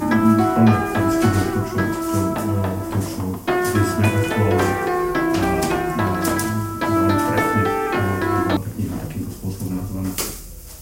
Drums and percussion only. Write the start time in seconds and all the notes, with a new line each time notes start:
0.12 frame drum, darbuka dum
0.41 darbuka ka
0.67 darbuka tek, frame drum
0.95 darbuka tek, frame drum
1.24 frame drum, darbuka dum
1.79 frame drum, darbuka dum
2.08 darbuka ka
2.36 darbuka tek, frame drum
2.64 darbuka tek, frame drum
2.92 darbuka tek, frame drum
3.06 darbuka ka
3.20 darbuka tek
3.34 darbuka ka
3.48 frame drum
4.04 frame drum
4.31 frame drum
4.59 frame drum
5.15 frame drum
5.71 frame drum
5.99 frame drum
6.27 frame drum
6.83 frame drum
7.38 frame drum
7.94 frame drum
8.50 frame drum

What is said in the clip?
plne to vystihuje to, čo, to, to, čo kde sme aktuálne a, a veľmi trefne bola tá kniha takýmto spôsobom nazvaná.